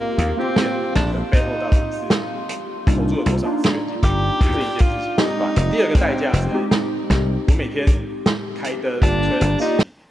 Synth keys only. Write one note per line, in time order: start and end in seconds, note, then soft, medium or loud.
0.00 0.33 A#3 medium
0.00 0.33 C4 medium
0.00 0.34 F4 medium
0.00 0.34 G4 medium
0.37 2.82 A#3 medium
0.37 2.83 C4 medium
0.37 2.83 F4 medium
0.37 2.84 G4 loud
2.87 3.41 A#3 medium
2.87 3.41 D4 medium
2.87 3.41 D#4 medium
2.87 3.41 F4 loud
3.44 5.13 A#3 medium
3.44 5.13 D4 medium
3.44 5.14 D#4 medium
3.44 5.14 F4 loud
5.17 5.90 G#3 medium
5.17 5.90 C4 medium
5.17 5.91 D#4 medium
5.17 5.91 G4 loud
5.94 6.48 G#3 medium
5.94 6.48 C4 medium
5.94 6.49 D#4 medium
5.94 6.49 G4 medium
6.51 8.97 G#3 medium
6.51 8.98 C4 medium
6.51 8.99 D#4 medium
6.51 8.99 G4 loud
9.02 9.56 A#3 medium
9.02 9.56 D4 medium
9.02 9.57 F4 medium
9.02 9.57 G4 loud
9.60 9.83 A#3 loud
9.60 9.83 F4 medium
9.60 9.83 G4 loud
9.60 9.83 D5 medium